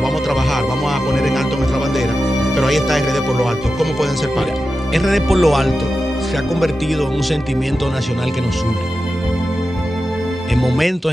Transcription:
0.00 3.61 C2 medium
0.00 3.61 G3 medium
0.00 3.62 G3 medium
0.00 3.61 C4 medium
0.00 3.62 C4 medium
0.00 0.58 D#4 medium
0.00 3.61 D#4 medium
0.00 3.65 G4 medium
0.00 1.61 C5 medium
0.00 3.61 C5 medium
0.00 1.62 C6 medium
0.35 taiko medium
0.60 1.61 G4 medium
1.11 taiko medium
1.61 2.12 F4 medium
1.61 3.65 D5 medium
1.61 3.65 D6 medium
1.61 taiko medium
2.12 2.63 D#4 medium
2.38 taiko medium
2.63 3.65 G4 medium
3.64 7.68 C2 medium
3.64 7.68 G3 medium
3.64 7.55 G3 medium
3.64 7.67 C4 medium
3.64 7.55 C4 medium
3.64 7.69 D#4 medium
3.64 7.68 G4 medium
3.64 4.16 A4 medium
3.64 4.65 C5 medium
3.64 7.69 C5 medium
3.64 4.66 C6 medium
3.64 taiko medium
4.16 4.66 G4 medium
4.41 taiko medium
4.66 5.17 F4 medium
4.66 5.69 D5 medium
4.66 5.67 D6 medium
5.17 5.68 G4 soft
5.17 taiko medium
5.68 6.19 D#4 soft
5.68 6.70 D#5 medium
5.68 6.69 D#6 medium
5.68 taiko medium
6.19 6.70 F4 soft
6.45 taiko medium
6.69 7.71 G4 medium
7.72 10.83 F2 soft
7.72 10.83 A3 soft
7.72 10.83 C4 soft
7.72 10.83 C4 medium
7.72 8.71 A4 soft
7.72 10.83 A4 medium
7.72 9.72 C5 medium
7.72 10.83 C5 medium
7.72 9.71 C6 medium
7.72 10.83 C7 soft
7.72 taiko medium
8.48 taiko medium
8.73 9.24 F4 soft
8.73 10.83 A6 soft
9.24 10.77 A4 soft
9.24 taiko medium
9.75 10.83 A4 soft
9.75 10.83 A5 medium
9.75 taiko medium
10.51 taiko medium
10.76 10.83 F4 soft

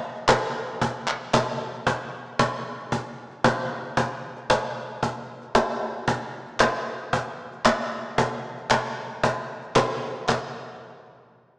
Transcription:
0.02 cajon slap soft
0.16 cajon slap soft
0.29 cajon bass loud
0.29 cajon slap loud
0.29 clap loud
0.42 cajon slap soft
0.55 cajon slap soft
0.68 cajon slap soft
0.81 cajon bass loud
0.95 cajon slap soft
1.08 cajon slap soft
1.08 clap medium
1.21 cajon slap soft
1.34 cajon bass loud
1.34 cajon slap loud
1.34 clap medium
1.47 cajon slap soft
1.60 cajon slap soft
1.73 cajon slap soft
1.87 cajon bass loud
2.00 cajon slap soft
2.13 cajon slap soft
2.26 cajon slap soft
2.39 cajon bass loud
2.39 cajon slap loud
2.52 cajon slap soft
2.66 cajon slap soft
2.79 cajon slap soft
2.92 cajon bass loud
3.05 cajon slap soft
3.18 cajon slap soft
3.31 cajon slap soft
3.44 cajon bass loud
3.44 cajon slap loud
3.58 cajon slap soft
3.71 cajon slap soft
3.84 cajon slap soft
3.97 cajon bass loud
4.11 cajon slap soft
4.23 cajon slap soft
4.37 cajon slap soft
4.50 cajon bass loud
4.50 cajon slap loud
4.63 cajon slap soft
4.76 cajon slap soft
4.89 cajon slap soft
5.03 cajon bass loud
5.16 cajon slap soft
5.29 cajon slap soft
5.42 cajon slap soft
5.55 cajon bass loud
5.55 cajon slap loud
5.68 cajon slap soft
5.81 cajon slap soft
5.94 cajon slap soft
6.08 cajon bass loud
6.21 cajon slap soft
6.34 cajon slap soft
6.47 cajon slap soft
6.60 cajon bass loud
6.60 cajon slap loud
6.60 clap medium
6.73 cajon slap soft
6.87 cajon slap soft
7.00 cajon slap soft
7.13 cajon bass loud
7.26 cajon slap soft
7.39 cajon slap soft
7.52 cajon slap soft
7.65 cajon bass loud
7.65 cajon slap loud
7.65 clap medium
7.79 cajon slap soft
7.92 cajon slap soft
8.05 cajon slap soft
8.18 cajon bass loud
8.31 cajon slap soft
8.44 cajon slap soft
8.58 cajon slap soft
8.71 cajon bass loud
8.71 cajon slap loud
8.71 clap medium
8.84 cajon slap soft
8.97 cajon slap soft
9.10 cajon slap soft
9.23 cajon bass loud
9.37 cajon slap soft
9.50 cajon slap soft
9.63 cajon slap soft
9.76 cajon bass loud
9.76 cajon slap loud
9.76 clap medium
9.89 cajon slap soft
10.02 cajon slap soft
10.15 cajon slap soft
10.29 cajon bass loud
10.29 clap medium

